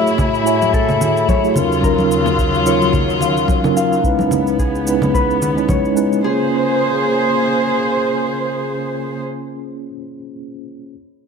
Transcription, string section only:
Already playing: A2 E4
1.56 D#2 C#3 F#3 F4
4.04 C#2 B3
6.24 C#3 A#3 G#4 C5

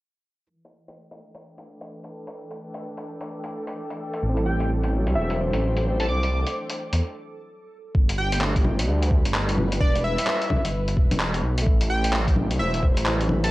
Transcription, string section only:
0.50 E3
0.90 A3
1.08 G5
1.22 D4
1.37 B4
5.08 C5
8.81 B4
12.52 C5

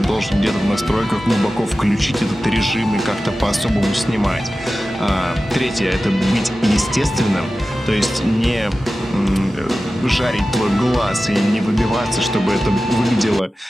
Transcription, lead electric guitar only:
0.05 G5
0.18 E5
0.31 D5
0.47 E5
0.60 D5
0.73 A4
0.89 A4
1.03 E4
2.44 A5
2.70 G5
2.83 A5
2.97 G5
3.13 E5
3.27 D5
3.41 E5
3.56 E5
4.25 E5
4.40 G5
4.53 E5
4.67 B4
4.82 E5
4.95 G5
5.10 E5
5.23 B4
5.36 E5
5.51 G5
5.63 E5
5.78 B4
5.92 B4
6.76 C6
6.91 B5
7.04 A5
7.16 G5
7.30 E5
7.44 D5
7.59 C5
7.72 C5
10.10 B5
10.24 B5
10.40 A5
10.53 G5
10.67 E5
10.81 D5
10.96 D5
11.08 E5
11.78 A5
11.93 D#5
12.05 A5
12.20 A5
12.34 D#5
12.47 A5
12.61 A5

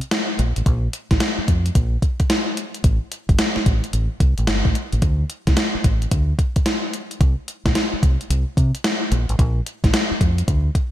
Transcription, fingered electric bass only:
0.39 A#1
0.56 A1
0.66 A#1
1.11 A1
1.38 muted fingered electric bass stroke
1.48 F2
1.75 A#1
2.84 A1
3.29 G1
3.57 muted fingered electric bass stroke
3.66 A1
3.93 A1
4.20 C2
4.38 A1
4.65 A1
4.93 A1
5.02 D2
5.47 C2
5.75 muted fingered electric bass stroke
5.84 A1
6.12 D2
7.21 C2
7.65 A#1
7.93 muted fingered electric bass stroke
8.03 C2
8.30 C2
8.57 C3
9.12 A#1
9.29 A1
9.39 A#1
9.84 A1
10.11 muted fingered electric bass stroke
10.21 F2
10.48 D2

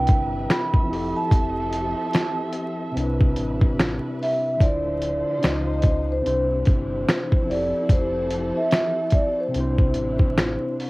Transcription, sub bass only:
Already playing: C2
0.09 G1
0.90 F1
1.32 F1
2.96 C2
3.37 A1
4.61 D1
5.44 C#2
6.26 C2
6.68 G1
7.50 F1
7.90 F1
9.55 C2
9.96 A1

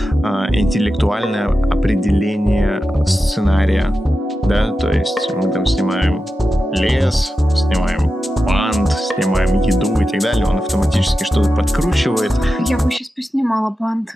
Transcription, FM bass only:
0.12 D2
0.49 A1
0.61 D1
0.86 D2
0.99 D2
1.48 D1
1.84 A1
2.08 D2
2.46 A1
2.57 D1
2.82 D2
2.95 D2
3.07 F#2
3.20 D1
3.45 D2
3.81 D1
4.05 D2
4.43 A1
4.54 D1
4.79 D2
4.92 D2
5.66 A1
6.02 D2
6.40 A1
6.51 D1
6.76 D2
6.89 D2
7.00 F#2
7.14 D1
7.38 D2
7.74 D1
7.99 D2
8.36 A1
8.48 D1
8.72 D2
8.85 D2
9.35 D1
9.70 A1
9.95 D2
10.33 A1
10.44 D1
10.69 D2
10.82 D2
10.93 F#2
11.07 D1
11.31 D2
11.68 D1
11.92 D2
12.30 A1
12.41 D1
12.66 D2
12.79 D2

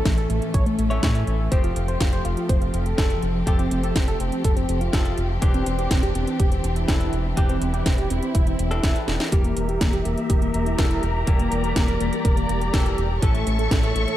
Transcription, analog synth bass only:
0.05 A1
0.30 A1
0.54 A1
0.79 A1
1.03 A2
1.27 A1
1.52 F1
1.76 F1
2.01 F1
2.25 F1
2.49 F1
2.74 F1
2.98 F1
3.23 F1
3.47 F1
3.71 F1
3.96 F1
4.20 F1
4.44 F1
4.69 F1
4.93 F1
5.18 F1
5.42 E1
5.66 E1
5.91 E1
6.15 E1
6.40 E1
6.64 E1
6.88 E1
7.13 E1
7.37 E1
7.62 E1
7.86 E1
8.10 E1
8.35 E1
8.59 E1
8.84 E1
9.08 E1
9.32 E1
9.57 E1
9.81 E1
10.05 E1
10.30 E1
10.54 E1
10.79 E1
11.03 E1
11.27 E1
11.52 E1
11.76 E1
12.00 E1
12.25 E1
12.49 E1
12.74 E1
12.98 E1
13.22 A1
13.47 A1
13.71 A1
13.95 A1

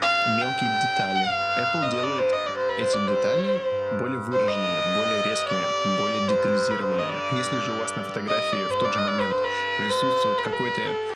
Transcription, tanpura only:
Already playing: G2 D3
0.00 G3
0.63 G3
1.24 G2
1.86 D3
2.48 G3
3.10 G3
3.70 G2
4.35 D3
4.98 G3
5.59 G3
6.22 G2
6.82 D3
7.46 G3
8.05 G3
8.68 G2
9.31 D3
9.94 G3
10.54 G3

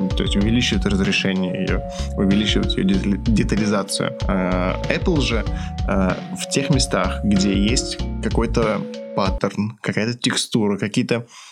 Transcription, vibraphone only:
Already playing: B4 C#5 A5
0.10 D4
0.42 F#3
1.05 F3
1.36 C#5
1.68 F5
2.30 F4
2.62 D#4
2.95 A3
3.57 B4
3.89 C#5
4.20 A5
4.84 B4
5.16 D4
5.47 F#3
6.10 F3
6.42 C#5
6.74 F5
7.35 F4
7.68 D#4
8.01 A3
8.62 B4
8.95 C#5
9.26 A5

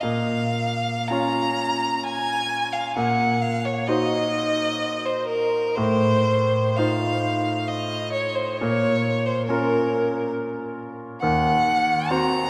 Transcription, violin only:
0.01 F5
1.08 A#5
2.04 G#5
2.73 F5
2.96 F#5
3.42 F5
3.65 C#5
3.87 D#5
5.06 C5
5.28 A#4
5.76 C5
6.77 F5
7.68 D#5
8.13 C#5
8.35 C5
8.57 C#5
9.26 C5
9.46 A#4
11.21 F#5
12.09 A#5

